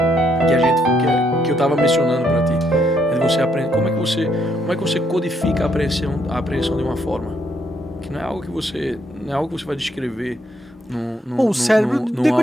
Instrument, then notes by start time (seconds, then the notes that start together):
grand piano
Already playing: E2 E3 B3 E5 G5
0.00 B4
0.17 F#5
0.40 E3 B3 B4 E5
0.63 A5
0.85 B2 G5
1.07 F#5
1.32 E3 B3 B4
1.78 E3 B3 B4 E5
2.24 E2 D5
2.72 E3 C4 A4 C5
2.97 D5
3.21 E3 C4 A4 E5
3.72 A2 C5
4.25 E3 C4 A4 B4
4.83 E3 C4 A4
5.41 E1 B1 E5
6.54 E4 G4
6.58 B4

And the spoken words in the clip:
que a gente que, que eu estava mencionando para ti, né, de você aprender, como é que você como é que você codifica a apreensão a apreensão de uma forma que não é algo que você não é algo que você vai descrever no, no, o no- cérebro no- no-